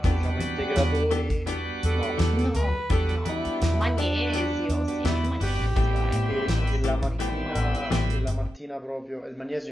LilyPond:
<<
  \new Staff \with { instrumentName = "Tenor saxophone" } { \time 4/4 \key e \minor \tempo 4 = 84 r2 r8 a'4 b'8 | a'8 e'4 d'4. e'8 g'8~ | g'4. r2 r8 | }
  \new Staff \with { instrumentName = "Clean electric guitar" } { \time 4/4 \key e \minor <e b d' g'>16 r8 <b d' g'>16 r8 <e b d' g'>16 r16 <e b d' g'>16 r8. <e b d' g'>16 r8. | <e b d' g'>16 r8 <b d' g'>16 r8 <e b d' g'>16 r16 <e b d' g'>16 r8. <e b d' g'>16 r8. | <e a c' g'>16 r8 <a c' g'>16 r8 <e a c' g'>16 r16 <e a c' g'>16 r8. <e a c' g'>16 r8. | }
  \new Staff \with { instrumentName = "Tonewheel organ" } { \time 4/4 \key e \minor <g b d' fis'>4. r8 <g b d' fis'>4. r8 | <g b d' fis'>16 r16 <g b d' fis'>8. r8 <g b d' fis'>8. r16 <g b d' fis'>8 r16 <g b d' fis'>16 r16 | <g b c' e'>4. r8 <g b c' e'>4. r8 | }
  \new Staff \with { instrumentName = "Fingered electric bass" } { \clef bass \time 4/4 \key e \minor e,8 e16 r16 e,4. e,16 r16 e,8 d,16 r16 | e,8 e16 r16 e,4. e,16 r16 e,8 g,,16 a,,16 | a,,8 a,16 r16 a,,4. a,,16 r16 a,,8 g,,16 r16 | }
  \new DrumStaff \with { instrumentName = "Drums" } \drummode { \time 4/4 <hh bd>16 hh16 hh8 <hh sn>16 hh16 hh16 <hh bd>16 hh8 hh16 hh16 <hh sn>16 hh16 hh8 | <hh bd>16 hh16 hh16 hh16 <hh sn>16 hh16 hh8 hh8 hh16 hh16 <hh sn>16 hh16 hho8 | <hh bd>16 hh16 hh8 <hh sn>16 hh16 hh16 <hh bd>16 hh8 hh16 hh16 <hh sn>16 hh16 hh8 | }
>>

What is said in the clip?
Quindi diciamo integratori, no. No, no. No. Magnesio, sì, il magnesio, ecco, e, e, la mattina, e la mattina proprio, il magnesio